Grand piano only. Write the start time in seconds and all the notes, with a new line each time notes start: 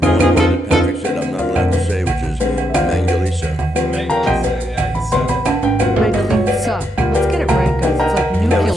0.03 C4 D#4 F4
0.20 C4 D#4 F4
0.36 C4 D#4 F4
0.71 C4 D#4 F4
1.04 D3 A3 C4
1.39 F4 A#4 D5 F5
1.55 D3 A3 C4 D4 A4 A#4 D5
2.40 D3 G3 G#3 C4
2.69 E5
2.74 F4 C5 D5 F5
2.91 D4 G#4 A#4 D5
3.75 F3 G3 C4
4.10 A#4 F5 G5 A#5
4.26 F3 G3 C4 G4 C5 D#5 G5
4.95 B5
5.12 C3 G3 B3 C6
5.29 B5
5.46 A5
5.64 G5
5.79 F#3 A#3 C4 F4 F#5
5.97 F5
6.14 D#5
6.30 C#5
6.48 D5
6.65 F5
6.97 G3 A#3 F4
7.15 G4 A#4 D5 G5
7.49 A#4 F5 G5 A#5
7.82 D#3 A#3 D4 G4 D5 D#5 G5
8.00 A#4 D#5 G5 A#5
8.50 G3 A3 D#4 A4 D#5 F5 A5